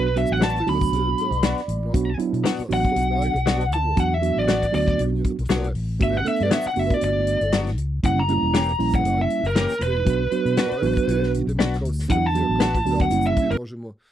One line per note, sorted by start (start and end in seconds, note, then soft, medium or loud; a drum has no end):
0.00 0.23 B1 loud
0.00 0.16 B4 medium
0.16 0.47 F#3 medium
0.16 0.47 B3 medium
0.16 0.47 D4 medium
0.16 0.47 F#4 medium
0.16 0.32 E5 medium
0.16 closed hi-hat medium
0.30 0.61 A1 medium
0.30 0.43 F#5 medium
0.41 0.57 F#3 medium
0.41 0.58 B3 medium
0.41 0.58 D4 medium
0.41 0.59 F#4 medium
0.41 0.67 A5 medium
0.41 snare loud
0.41 closed hi-hat medium
0.56 closed hi-hat soft
0.66 0.88 D2 medium
0.66 1.29 F#3 medium
0.66 1.29 B3 medium
0.66 1.29 D4 medium
0.66 1.29 F#4 medium
0.66 2.17 B5 medium
0.66 open hi-hat medium
0.81 kick medium
0.81 closed hi-hat soft
0.92 1.13 B1 loud
0.92 closed hi-hat medium
1.18 closed hi-hat medium
1.31 1.52 B1 medium
1.31 closed hi-hat soft
1.43 1.59 F#3 medium
1.43 1.60 B3 medium
1.43 1.60 D4 loud
1.43 1.61 F#4 medium
1.43 1.91 D5 medium
1.43 snare loud
1.43 closed hi-hat medium
1.58 snare soft
1.58 closed hi-hat soft
1.68 1.89 A1 medium
1.68 closed hi-hat medium
1.93 2.15 B1 medium
1.93 2.10 F#3 medium
1.93 2.10 B3 medium
1.93 2.10 D4 medium
1.93 2.10 F#4 medium
1.93 kick loud
1.93 closed hi-hat medium
2.18 2.50 F#3 medium
2.18 2.50 B3 medium
2.18 2.50 D4 medium
2.18 2.50 E4 medium
2.18 closed hi-hat medium
2.33 2.43 B2 medium
2.33 closed hi-hat soft
2.44 2.61 F#3 medium
2.44 2.61 B3 medium
2.44 2.61 D4 medium
2.44 2.62 F#4 loud
2.44 snare loud
2.44 closed hi-hat medium
2.59 muted fingered electric bass stroke soft
2.59 closed hi-hat soft
2.68 2.82 A1 medium
2.68 3.31 F#3 medium
2.68 3.32 B3 medium
2.68 3.32 D4 medium
2.68 3.32 F#4 medium
2.68 open hi-hat medium
2.74 3.71 F#5 loud
2.85 kick medium
2.85 closed hi-hat soft
2.96 3.29 B1 medium
2.96 closed hi-hat medium
3.22 closed hi-hat medium
3.34 3.71 B1 medium
3.34 closed hi-hat soft
3.46 3.62 F#3 medium
3.46 3.63 B3 medium
3.46 3.63 D4 loud
3.46 3.64 F#4 loud
3.46 snare loud
3.46 closed hi-hat medium
3.61 closed hi-hat soft
3.71 3.93 D2 medium
3.71 3.98 A5 loud
3.71 closed hi-hat medium
3.96 4.30 E2 loud
3.96 4.13 F#3 medium
3.96 4.13 B3 medium
3.96 4.13 D4 medium
3.96 4.13 F#4 medium
3.96 kick loud
3.96 closed hi-hat medium
4.00 4.14 F#5 medium
4.14 4.37 E5 medium
4.21 4.53 F#3 medium
4.21 4.53 B3 medium
4.21 4.53 D4 medium
4.21 4.53 F#4 medium
4.21 closed hi-hat medium
4.37 4.67 A1 medium
4.37 4.73 D5 medium
4.48 4.64 F#3 medium
4.48 4.65 B3 medium
4.48 4.65 D4 medium
4.48 4.65 F#4 medium
4.48 snare loud
4.48 closed hi-hat medium
4.62 kick medium
4.62 closed hi-hat soft
4.71 4.95 D2 medium
4.71 5.35 F#3 medium
4.71 5.35 B3 medium
4.71 5.35 D4 medium
4.71 5.35 F#4 medium
4.71 4.99 D5 loud
4.71 open hi-hat medium
4.87 kick medium
4.87 closed hi-hat soft
4.99 5.20 B1 loud
4.99 closed hi-hat medium
5.25 kick medium
5.25 closed hi-hat medium
5.39 5.48 B1 medium
5.39 closed hi-hat soft
5.49 5.73 B1 medium
5.49 5.66 F#3 medium
5.49 5.66 B3 medium
5.49 5.67 D4 medium
5.49 5.67 F#4 loud
5.49 snare loud
5.49 closed hi-hat medium
5.64 closed hi-hat soft
5.75 5.98 A1 medium
5.75 open hi-hat medium
5.99 6.22 G1 medium
5.99 6.16 A3 medium
5.99 6.17 B3 medium
5.99 6.17 D4 medium
5.99 6.17 F#4 medium
5.99 6.17 E5 loud
5.99 kick loud
5.99 closed hi-hat medium
6.17 6.27 F#5 medium
6.25 6.56 A3 medium
6.25 6.56 B3 medium
6.25 6.56 D4 medium
6.25 6.57 A4 medium
6.25 6.43 E5 medium
6.25 closed hi-hat medium
6.40 6.50 G2 medium
6.40 6.52 D5 loud
6.40 closed hi-hat soft
6.51 6.67 F#3 medium
6.51 6.68 B3 medium
6.51 6.68 D4 medium
6.51 6.68 F#4 medium
6.51 6.66 E5 medium
6.51 snare loud
6.51 closed hi-hat loud
6.65 6.79 F#5 medium
6.65 muted fingered electric bass stroke soft
6.65 closed hi-hat soft
6.76 6.88 F#1 medium
6.76 7.38 A3 medium
6.76 7.38 B3 medium
6.76 7.39 D4 medium
6.76 7.39 F#4 medium
6.76 6.94 E5 medium
6.76 open hi-hat medium
6.90 7.03 D5 medium
6.90 kick medium
6.90 closed hi-hat soft
7.01 7.35 G1 medium
7.01 7.52 D5 loud
7.01 closed hi-hat medium
7.27 closed hi-hat medium
7.41 7.78 G1 medium
7.41 closed hi-hat soft
7.52 7.69 F#3 medium
7.52 7.69 B3 medium
7.52 7.70 D4 medium
7.52 7.70 F#4 medium
7.52 snare loud
7.52 closed hi-hat medium
7.67 snare soft
7.67 closed hi-hat soft
7.78 7.99 C#2 medium
7.78 closed hi-hat medium
8.03 8.36 F#1 loud
8.03 8.20 G3 medium
8.03 8.20 A#3 medium
8.03 8.20 C#4 medium
8.03 8.20 E4 medium
8.03 8.18 F#5 loud
8.03 kick loud
8.03 closed hi-hat medium
8.19 8.92 A#5 medium
8.28 8.60 G3 medium
8.28 8.60 A#3 medium
8.28 8.60 C#4 medium
8.28 8.60 E4 medium
8.28 closed hi-hat medium
8.42 8.73 E1 medium
8.54 8.70 E3 medium
8.54 8.71 A#3 medium
8.54 8.71 C#4 medium
8.54 8.72 G4 medium
8.54 snare loud
8.54 closed hi-hat medium
8.69 closed hi-hat soft
8.79 9.01 A#1 medium
8.79 9.41 G3 medium
8.79 9.41 A#3 medium
8.79 9.42 C#4 medium
8.79 9.42 E4 medium
8.79 open hi-hat medium
8.94 9.19 F#5 loud
8.94 kick medium
8.94 closed hi-hat soft
9.03 9.25 F#1 loud
9.03 closed hi-hat medium
9.21 9.45 E5 medium
9.30 closed hi-hat medium
9.43 9.65 F#1 loud
9.43 9.81 A#4 loud
9.43 closed hi-hat soft
9.55 9.72 E3 medium
9.55 9.73 A#3 medium
9.55 9.73 C#4 medium
9.55 9.73 G4 medium
9.55 snare loud
9.55 closed hi-hat medium
9.70 closed hi-hat soft
9.81 10.02 E1 medium
9.81 11.30 B4 loud
9.81 closed hi-hat medium
10.05 10.27 B1 loud
10.05 10.22 F#3 medium
10.05 10.22 B3 medium
10.05 10.22 D4 medium
10.05 10.23 F#4 medium
10.05 kick loud
10.05 closed hi-hat medium
10.31 10.63 F#3 medium
10.31 10.63 B3 medium
10.31 10.63 D4 medium
10.31 10.63 F#4 medium
10.31 muted fingered electric bass stroke soft
10.31 closed hi-hat medium
10.45 10.55 B2 medium
10.45 closed hi-hat soft
10.57 10.74 B3 medium
10.57 10.74 D4 loud
10.57 10.75 F#4 loud
10.57 snare loud
10.57 closed hi-hat medium
10.71 muted fingered electric bass stroke soft
10.71 closed hi-hat soft
10.82 10.94 A1 medium
10.82 11.44 F#3 medium
10.82 11.44 B3 medium
10.82 11.45 D4 medium
10.82 11.45 F#4 loud
10.82 open hi-hat medium
10.97 kick medium
10.97 closed hi-hat soft
11.08 11.41 B1 medium
11.08 closed hi-hat medium
11.23 snare soft
11.34 closed hi-hat medium
11.47 11.83 B1 medium
11.47 closed hi-hat soft
11.59 11.75 B3 medium
11.59 11.76 D4 loud
11.59 11.76 F#4 loud
11.59 snare loud
11.59 closed hi-hat medium
11.74 snare soft
11.74 closed hi-hat soft
11.83 12.05 D2 medium
11.83 closed hi-hat medium
11.99 snare soft
12.09 12.42 E2 loud
12.09 12.25 F#3 medium
12.09 12.26 B3 medium
12.09 12.26 D4 medium
12.09 12.26 E4 medium
12.09 12.26 F#5 loud
12.09 kick loud
12.09 closed hi-hat medium
12.26 12.99 A5 loud
12.34 12.66 F#3 medium
12.34 12.66 B3 medium
12.34 12.66 D4 medium
12.34 12.66 F#4 medium
12.34 closed hi-hat medium
12.49 12.80 A1 medium
12.60 12.77 B3 medium
12.60 12.77 D4 medium
12.60 12.78 F#4 loud
12.60 snare loud
12.60 closed hi-hat medium
12.75 kick medium
12.75 closed hi-hat soft
12.85 13.07 D2 medium
12.85 13.11 F#3 medium
12.85 13.11 B3 medium
12.85 13.11 D4 medium
12.85 13.11 F#4 medium
12.85 open hi-hat medium
13.00 13.25 F#5 medium
13.00 kick medium
13.00 closed hi-hat soft
13.10 13.32 F#1 loud
13.10 13.57 G3 medium
13.10 13.57 A#3 medium
13.10 13.57 C#4 medium
13.10 13.57 E4 medium
13.10 closed hi-hat medium
13.26 13.50 E5 medium
13.37 kick medium
13.37 closed hi-hat medium
13.51 13.57 F#1 loud
13.51 13.57 A#4 loud
13.51 closed hi-hat soft